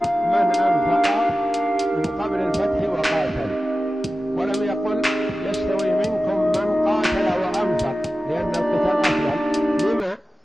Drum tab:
HH |x-x-x-xx|x-x-x---|x-x-x-xx|x-x-x-xx|
CP |----x---|----x---|----x---|----x---|
BD |o----o--|o--o-o--|o----o--|o----o--|

HH |x-x-x-xx|
CP |----x---|
BD |o----o--|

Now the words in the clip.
من أنفق من قبل الفتح وقاتل. ولم يقل يستوي منكم من قاتل وأنفق لأن القتال أفضل. لما؟